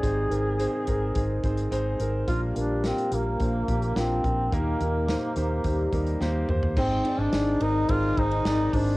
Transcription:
<<
  \new Staff \with { instrumentName = "Grand piano" } { \time 4/4 \key aes \lydian \tempo 4 = 107 <c' ees' aes' c''>8 <c' ees' aes' bes'>8 <c' ees' aes' c''>8 <c' ees' aes' bes'>8 <c' ees' aes' c''>8 <c' ees' aes' c''>8 <c' ees' aes' c''>8 <c' ees' aes' bes'>8 | <bes d' f' bes'>8 <bes d' f' bes'>8 <bes d' f' bes'>8 <bes d' f' bes'>8 <bes d' f' c''>8 <bes d' f' g'>8 <bes d' f' bes'>8 <bes d' f' bes'>8 | <bes ees' g' bes'>8 <bes ees' g' bes'>8 <bes ees' g' c''>8 <bes ees' g' c''>8 <bes ees' g' c''>8 <bes ees' g' bes'>8 <bes ees' g' c''>8 <bes ees' g' c''>8 | <c' ees' aes' c''>8 <c' ees' aes' d''>8 <c' ees' aes' d''>8 <c' ees' aes' bes'>8 <c' ees' aes' bes'>8 <c' ees' aes' c''>8 <c' ees' aes' d''>8 <c' ees' aes' c''>8 | }
  \new Staff \with { instrumentName = "Grand piano" } { \clef bass \time 4/4 \key aes \lydian <aes, ees>4. r2 r8 | <bes, f>4. r2 r8 | bes,4. r2 r8 | <aes, ees>4. r2 r8 | }
  \new Staff \with { instrumentName = "Duduk" } { \time 4/4 \key aes \lydian aes'2~ aes'8 r4. | f'8 d'8 c'8 bes4. c'4 | bes2. r4 | c'8. d'8. ees'8 f'8 ees'4 d'8 | }
  \new Staff \with { instrumentName = "French horn section" } { \time 4/4 \key aes \lydian <c c'>2~ <c c'>8 r8 <aes aes'>8 r8 | <g g'>2~ <g g'>8 r8 <f f'>8 r8 | <ees ees'>4. r8 <g g'>4. r8 | <ees ees'>1 | }
  \new Staff \with { instrumentName = "Fingered electric bass" } { \clef bass \time 4/4 \key aes \lydian aes,,8 aes,,8. r16 aes,,8 aes,,8 aes,,8 aes,,8 aes,,8 | bes,,8 bes,,8. r16 bes,,8 bes,,8 bes,,8 bes,,8 bes,,8 | ees,8 ees,8. r16 ees,8 ees,8 ees,8 ees,8 ees,8 | aes,,8 r16 aes,,16 aes,,8 aes,,8 aes,,8 aes,,8 aes,,8 aes,,8 | }
  \new DrumStaff \with { instrumentName = "Drums" } \drummode { \time 4/4 <hh bd>8 hh8 hh8 <hh bd>8 <hh bd>8 <hh bd>16 hh16 hh8 hh8 | <hh bd>8 hh8 <hh sn>16 hh16 hh8 <hh bd>8 <hh bd>16 hh16 <hh sn>8 <hh bd>8 | <hh bd>8 hh8 <hh sn>8 hh8 <hh bd>8 <hh bd>16 hh16 sn8 toml16 tomfh16 | <cymc bd>8 cymr8 <cymr sn>8 cymr8 <bd cymr>8 <bd cymr>16 cymr16 <cymr sn>8 <hho bd cymr>8 | }
>>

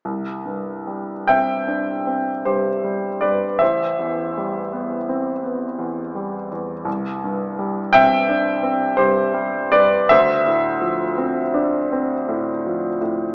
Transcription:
<<
  \new Staff \with { instrumentName = "Grand piano" } { \time 9/8 \key c \major \tempo 4. = 55 r4. <e'' g''>4. <g' c''>4 <b' d''>8 | <c'' e''>1 r8 | r4. <e'' g''>4. <g' c''>4 <b' d''>8 | <c'' e''>1 r8 | }
  \new Staff \with { instrumentName = "Grand piano" } { \clef bass \time 9/8 \key c \major c,8 g,8 g8 c'8 d'8 c'8 g,8 g8 g,8 | a,,8 e,8 g8 b8 c'8 b8 e,8 g8 e,8 | c,8 g,8 g8 c'8 d'8 c'8 g,8 g8 g,8 | d,8 a,8 f8 c'8 d'8 c'8 a,8 f8 a,8 | }
>>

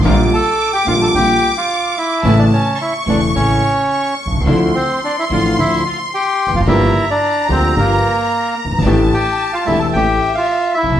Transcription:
<<
  \new Staff \with { instrumentName = "Violin section" } { \time 4/4 \key g \dorian \tempo 4 = 110 d'''1 | a''4 cis'''2 cis'''4 | c'''1 | bes''1 |
a''2 e''2 | }
  \new Staff \with { instrumentName = "Bandoneon" } { \time 4/4 \key g \dorian r8 <a' a''>8. <g' g''>16 <f' f''>16 <a' a''>16 <g' g''>8. <f' f''>8. <e' e''>8~ | <e' e''>16 <d' d''>16 <cis' cis''>8 <e' e''>8 <d' d''>8 <cis' cis''>4. r8 | r8 <c' c''>8 <d' d''>16 <e' e''>16 <f' f''>8 <e' e''>8 <f' f''>8 <g' g''>8. <f' f''>16 | <e' e''>8. <d' d''>8. <c' c''>8 <bes bes'>4. r8 |
r8 <g' g''>8. <f' f''>16 <e' e''>16 <a' a''>16 <g' g''>8. <f' f''>8. <e' e''>8 | }
  \new Staff \with { instrumentName = "String section" } { \time 4/4 \key g \dorian <g bes f'>8 r4 <g bes f'>8 <g bes f'>8 r4. | <a cis' e'>8 r4 <a cis' e'>8 <a cis' e'>8 r4. | <f d' e'>8 r4 <f d' e'>8 <f d' e'>8 r4. | <bes f' g'>8 r4 <bes f' g'>8 <bes f' g'>8 r4. |
<a d' g'>8 r4 <a d' g'>8 <a cis' g'>8 r4. | }
  \new Staff \with { instrumentName = "Grand piano" } { \clef bass \time 4/4 \key g \dorian <bes,, bes, d g bes f'>8 r4 <bes,, bes, d g bes f'>8 <bes,, bes, d g bes f'>8 r4. | <a,, a, cis e a e'>8 r4 <e,, e, cis e a e'>8 <a,, a, cis e a e'>8 r4 r32 b,,32 c,32 cis,32 | <d, d f a e'>8 r4 <a,, a, d f a e'>8 <d, d f a e'>8 r4 r32 e,32 f,32 fis,32 | <g,, g, f bes d' g'>8 r4 <d, d f bes d' g'>8 <g,, g, f bes d' g'>8 r4 r32 fis,,32 g,,32 gis,,32 |
<a,, a, e a d' g'>8 r4 <e,, e, e a d' g'>8 <a,, a, e a cis' g'>8 r4 r32 b,,32 c,32 r32 | }
  \new Staff \with { instrumentName = "Upright bass" } { \clef bass \time 4/4 \key g \dorian bes,,16. r4 r32 bes,,16. r32 bes,,16. r4. r32 | a,,16. r4 r32 e,,16. r32 a,,16. r4 r16 b,,32 c,32 cis,32 | d,16. r4 r32 a,,16. r32 d,16. r4 r16 e,,32 f,,32 fis,,32 | g,,16. r4 r32 d,16. r32 g,,16. r4 r16 fis,,32 g,,32 gis,,32 |
a,,16. r4 r32 e,,16. r32 a,,16. r4 r16 b,,32 c,32 r32 | }
>>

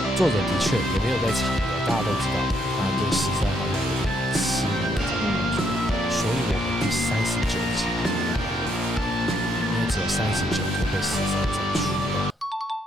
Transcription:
<<
  \new Staff \with { instrumentName = "Lead electric guitar" } { \time 4/4 \key c \mixolydian \tempo 4 = 97 d''4 c''8 c''8 e''4 d''8 c''8~ | c''4. r4 a''8 g''4 | f''4 e''8 d''8 r8 d'''8 c'''4 | bes''4 a''8 g''8 r8 a''4. |
g''2 d''2 | }
  \new Staff \with { instrumentName = "Distorted electric guitar" } { \time 4/4 \key c \mixolydian <c g c' e' g' c''>4 <c g c' e' g' c''>2~ <c g c' e' g' c''>8 <c g c' e' g' c''>8~ | <c g c' e' g' c''>4 <c g c' e' g' c''>2~ <c g c' e' g' c''>8 r8 | <bes, f bes d' f' bes'>4. <bes, f bes d' f' bes'>2~ <bes, f bes d' f' bes'>8 | <bes, f bes d' f' bes'>4. <bes, f bes d' f' bes'>2~ <bes, f bes d' f' bes'>8 |
<g, d g d' g'>4. <g, d g d' g'>2~ <g, d g d' g'>8 | }
  \new Staff \with { instrumentName = "Distorted electric guitar" } { \clef bass \time 4/4 \key c \mixolydian <c g c'>8 <c g c'>8 <c g c'>8 <c g c'>8 <c g c'>8 <c g c'>8 <c g c'>8 <c g c'>8 | <c g c'>8 <c g c'>8 <c g c'>8 <c g c'>8 <c g c'>8 <c g c'>8 <c g c'>8 <c g c'>8 | <bes, f bes>8 <bes, f bes>8 <bes, f bes>8 <bes, f bes>8 <bes, f bes>8 <bes, f bes>8 <bes, f bes>8 <bes, f bes>8 | <bes, f bes>8 <bes, f bes>8 <bes, f bes>8 <bes, f bes>8 <bes, f bes>8 <bes, f bes>8 <bes, f bes>8 <bes, f bes>8 |
<g, d g>8 <g, d g>8 <g, d g>8 <g, d g>8 <g, d g>8 <g, d g>8 <g, d g>8 <g, d g>8 | }
  \new Staff \with { instrumentName = "Distorted electric guitar" } { \clef bass \time 4/4 \key c \mixolydian <c g c'>8 <c g c'>8 <c g c'>8 <c g c'>8 <c g c'>8 <c g c'>8 <c g c'>8 <c g c'>8 | <c g c'>8 <c g c'>8 <c g c'>8 <c g c'>8 <c g c'>8 <c g c'>8 <c g c'>8 <c g c'>8 | <bes, f bes>8 <bes, f bes>8 <bes, f bes>8 <bes, f bes>8 <bes, f bes>8 <bes, f bes>8 <bes, f bes>8 <bes, f bes>8 | <bes, f bes>8 <bes, f bes>8 <bes, f bes>8 <bes, f bes>8 <bes, f bes>8 <bes, f bes>8 <bes, f bes>8 <bes, f bes>8 |
<g, d g>8 <g, d g>8 <g, d g>8 <g, d g>8 <g, d g>8 <g, d g>8 <g, d g>8 <g, d g>8 | }
  \new Staff \with { instrumentName = "Picked electric bass" } { \clef bass \time 4/4 \key c \mixolydian c,8 bes,,8 c,8 g,,8 c,8 c,8 bes,,8 c,8 | c,8 c,8 g,,8 g,,8 c,8 c,8 c,8 a,,8 | bes,,8 g,,8 bes,,8 f,8 bes,,8 bes,,8 g,,8 bes,,8 | bes,,8 bes,,8 f,8 f,,8 bes,,8 bes,,8 bes,,8 a,,8 |
g,,8 f,,8 g,,8 d,8 g,,8 g,,8 f,,8 g,,8 | }
  \new DrumStaff \with { instrumentName = "Drums" } \drummode { \time 4/4 r8. sn16 <hho sn>8 bd8 hho8 bd8 <hho sn>4 | <hho bd>8. sn16 <hho sn>8 bd8 hho8 bd8 <hho sn>4 | <cymc bd>4 <hho sn>8 bd8 hho8 bd8 <hho sn>4 | <hho bd>4 <hho sn>8 bd8 hho8 bd8 <hho sn>4 |
<cymc bd>8. sn16 <hho sn>8 bd8 hho8 bd8 <hho sn>4 | }
>>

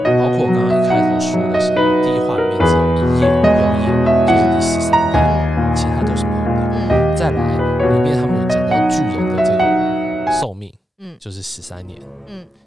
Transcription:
<<
  \new Staff \with { instrumentName = "Grand piano" } { \time 3/4 \key b \major \tempo 4 = 70 << { dis''8. e''16 fis''8. dis''16 b'8. ais'16 | b'8. cis''16 dis''8. e''16 fis''8. ais''16 | gis''4 r4 dis''8. b'16 | cis''8. dis''16 fis''8. e''16 fis''8. gis''16 | } \\ { fis'4. r4. | gis'4. r4. | dis''4. r8 g'4 | fis'4. r4. | } >> }
  \new Staff \with { instrumentName = "Grand piano" } { \clef bass \time 3/4 \key b \major b,8 fis8 dis'8 fis8 dis'4 | e,8 b,8 gis8 b,8 e4 | dis,8 ais,8 gis8 ais,8 dis,8 ais,8 | b,8 fis8 dis'8 fis8 dis'4 | }
>>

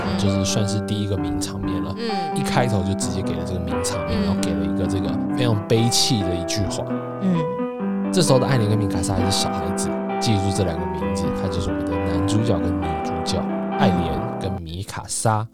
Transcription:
\new Staff \with { instrumentName = "Clean electric guitar" } { \time 4/4 \key g \major \tempo 4 = 132 << { r8 d''2.~ d''8 | r8 g'4 e'4. b4 | <g b b'>8 d''4 d'2~ d'8 | r8 g'4 e'4. b4 |
b'8 b4 d'8 b'4. b8 | <g b e' g'>8 b4 e'8 g'2 | b'8 b4 d'8 b'4 d'8 b8 | g'8 b4 e'8 g'2 | } \\ { g,4 g4. d8 r8 d8 | r4 g4. b,4. | g,4 g4. d8 c8 d8 | e2~ e8 b,4. |
r4 g4. d4. | r4 g2 e8 fis8 | g,4 g4. d4. | e4 g4. b,8 e8 r8 | } >> }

